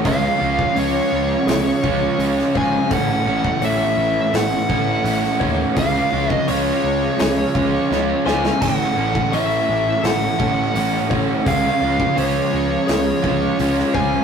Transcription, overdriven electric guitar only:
0.04 C#3 G#3 C#4 F4
0.39 G#3 C#4 F4
0.75 C#3 G#3 C#4 F4
1.83 G#3 C#4 F4
2.19 C#3 G#3 C#4 F4
2.54 G#3 C#4 F4
2.90 A2 E3 A3 C#4 E4
3.26 A3 C#4 E4
3.62 E3 A3 C#4 E4
4.69 A3 C#4 E4
5.05 E3 A3 C#4 E4
5.41 A3 C#4 E4
5.76 C#3 G#3 C#4 F4
6.12 G#3 C#4 F4
6.48 C#3 G#3 C#4 F4
7.54 G#3 C#4 F4
7.89 C#3 G#3 C#4 F4
8.25 G#3 C#4 F4
8.61 A2 E3 A3 C#4 E4
8.96 A3 C#4 E4
9.32 E3 A3 C#4 E4
10.39 A3 C#4 E4
10.74 E3 A3 C#4 E4
11.10 A3 C#4 E4
11.45 C#3 G#3 C#4 F4
11.81 G#3 C#4 F4
12.16 C#3 G#3 C#4 F4
13.22 G#3 C#4 F4
13.59 C#3 G#3 C#4 F4
13.94 G#3 C#4 F4

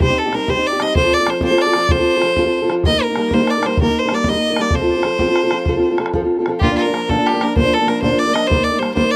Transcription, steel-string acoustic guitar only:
0.01 C3 G3 C4 D#4 G4
0.09 C4 D#4 G4
0.26 C4 D#4 G4
0.33 G3 C4 D#4 G4
0.47 C3 G3 C4 D#4 G4
0.57 C4 D#4 G4
0.73 C4 D#4 G4
0.80 G3 C4 D#4 G4
0.95 F3 C4 F4 A4
1.04 C4 F4 A4
1.21 C4 F4
1.27 F3 C4 F4 A4
1.43 F3 C4 F4 A4
1.50 C4 F4 A4
1.67 C4 F4 A4
1.75 F3 C4 F4
1.90 F3 C4 F4 A4
1.99 C4 F4 A4
2.16 C4 F4 A4
2.23 F3 C4 F4 A4
2.38 F3 C4 F4 A4
2.47 C4 F4
2.62 C4 F4 A4
2.69 F3 C4 F4 A4
2.85 D#3 G3 A#3 D#4 A#4
2.92 A#3 D#4 A#4
3.10 A#3 D#4
3.17 G3 A#3 D#4 A#4
3.32 D#3 G3 A#3 D#4 A#4
3.42 A#3 D#4 A#4
3.58 A#3 D#4 A#4
3.65 G3 A#3 D#4 A#4
3.81 D#3 G3 A#3 D#4 A#4
3.90 A#3 D#4
4.05 A#3 D#4 A#4
4.12 G3 A#3 D#4 A#4
4.27 D#3 G3 A#3 D#4 A#4
4.34 A#3 D#4 A#4
4.50 A#3 D#4 A#4
4.59 G3 A#3 D#4 A#4
4.73 F3 C4 F4 A4
4.81 C4 F4 A4
4.97 C4 F4 A4
5.04 F3 C4 F4 A4
5.19 F3 C4 F4 A4
5.27 C4 F4 A4
5.43 C4 F4 A4
5.51 F3 C4 F4 A4
5.67 F3 C4 F4 A4
5.76 C4 F4 A4
5.91 C4 F4 A4
5.98 F3 C4 F4 A4
6.14 F3 C4 F4 A4
6.23 C4 F4 A4
6.39 C4 F4 A4
6.47 F3 C4 F4 A4
6.62 A#2 D3 F3 A#3 D4 A#4
6.70 F3 A#3 D4 A#4
6.86 F3 A#3 D4 A#4
6.93 F3 A#3 D4 A#4
7.09 A#2 D3 F3 A#3 D4 A#4
7.17 F3 A#3 D4 A#4
7.33 F3 A#3 D4 A#4
7.40 F3 A#3 D4 A#4
7.55 A#2 D3 F3 A#3 D4 A#4
7.63 F3 A#3 D4 A#4
7.78 F3 A#3 D4 A#4
7.87 F3 A#3 D4 A#4
8.02 A#2 D3 F3 A#3 D4 A#4
8.10 F3 A#3 D4 A#4
8.27 F3 A#3 D4 A#4
8.34 F3 A#3 D4 A#4
8.49 D#3 G3 A#3 D#4 A#4
8.57 A#3 D#4 A#4
8.72 A#3 D#4 A#4
8.79 G3 A#3 D#4 A#4
8.95 D#3 G3 A#3 D#4 A#4
9.03 A#3 D#4 A#4

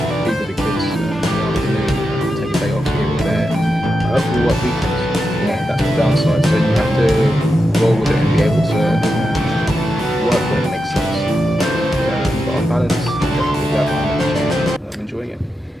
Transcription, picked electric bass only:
Already playing: B1
0.26 muted picked electric bass stroke
0.58 G2
0.91 A1
1.23 A1
1.56 C2
2.21 A1
2.86 D2
3.19 A1
3.51 A1
3.84 A1
4.17 A1
4.50 A1
4.82 B1
5.47 muted picked electric bass stroke
5.80 G2
6.12 A1
6.44 A1
6.76 C2
7.41 A1
8.06 D2
8.39 A1
8.70 A1
9.02 A1
9.35 A1
9.68 A1
9.98 B1
10.64 muted picked electric bass stroke
10.96 G2
11.27 A1
11.59 A1
11.93 C2
12.57 A1
13.22 D2
14.50 C2

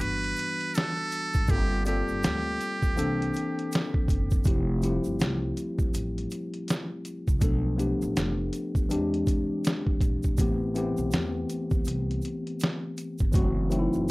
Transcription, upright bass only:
0.01 G1
1.35 G#1
1.50 G1
2.10 G1
2.25 D2
2.99 C2
4.09 F#1
4.46 F1
5.06 G1
5.20 C2
5.94 A1
7.28 C2
7.42 B1
8.02 A1
8.17 F1
8.91 E2
10.01 A#1
10.39 A1
10.98 B1
11.13 E2
11.87 C2
13.21 G1
13.35 F#1
13.95 F#1

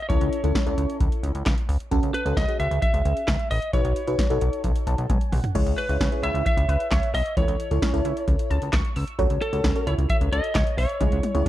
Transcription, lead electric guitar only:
0.02 D#5
0.09 C#5
2.14 B4
2.37 D#5
2.60 E5
2.82 E5
3.51 D#5
3.73 C#5
5.78 B4
6.24 E5
6.46 E5
7.15 D#5
7.37 C#5
9.42 A4
9.87 C#5
10.10 E5
10.33 D#5
10.78 C#5

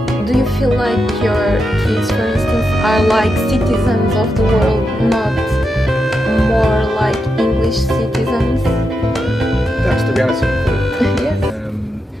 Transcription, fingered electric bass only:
0.09 B2
0.34 G#1
0.46 F#1
0.59 G#1
0.96 G#2
1.09 muted fingered electric bass stroke
1.22 G#2
1.48 G#1
1.73 G#1
1.85 G#2
2.10 G#2
2.35 F#1
2.48 E1
2.60 F#1
2.98 F#2
3.11 muted fingered electric bass stroke
3.24 F#2
3.49 F#1
3.61 G1
3.74 G1
3.86 G2
4.12 G2
4.37 G1
4.49 B1
4.62 C2
5.00 C3
5.12 muted fingered electric bass stroke
5.25 C3
5.51 C2
5.76 C2
5.88 C3
6.14 C3
6.38 C2
6.51 B1
6.63 C2
7.01 C3
7.14 muted fingered electric bass stroke
7.26 C3
7.51 C2
7.77 C2
7.90 C3
8.15 C3
8.40 C2
8.52 G1
8.65 A1
9.02 A2
9.15 muted fingered electric bass stroke
9.27 A2
9.53 B1
9.78 A1
9.91 A2
10.15 A2
10.42 B1
10.54 F1
10.67 G1
11.05 G2
11.18 muted fingered electric bass stroke
11.30 G2

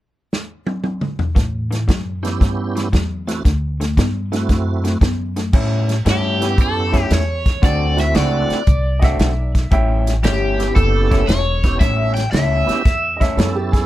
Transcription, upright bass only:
1.36 A2
1.88 F#2
2.41 G2
2.94 E2
3.45 D2
3.97 G2
4.49 F#2
5.01 F#2
5.53 A2
6.06 G2
6.59 F#2
7.11 E2
7.63 D2
8.15 C#2
8.50 muted upright bass stroke
8.68 C2
9.19 B1
9.72 A1
10.23 G1
10.76 F#1
11.28 E1
11.81 A1
12.32 C#2
12.69 muted upright bass stroke
12.85 E2
13.37 F#2

